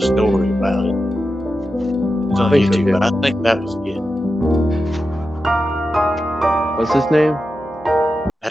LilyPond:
<<
  \new Staff \with { instrumentName = "Grand piano" } { \time 4/4 \key c \major \tempo 4 = 59 << { <g' c''>2.~ <g' c''>8 r8 | \key ees \major r4 <f'' bes'' d''' f'''>8 <ees'' aes'' c''' ees'''>8 <d'' g'' bes'' d'''>8 <c'' f'' aes'' c'''>4 <bes' ees'' g'' bes''>8 | } \\ { r2 <g'' b'' d''' e'''>2 | <ees, g bes ees' f'>1 | } >> }
  \new Staff \with { instrumentName = "Grand piano" } { \time 4/4 \key c \major c,16 g16 b16 d'16 e'16 d'16 b16 g16 g,16 g16 b16 d'16 e'16 d'16 b16 g16 | \key ees \major r1 | }
>>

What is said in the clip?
story about it. It's on Think so, YouTube, but I think that was it. What's his name? I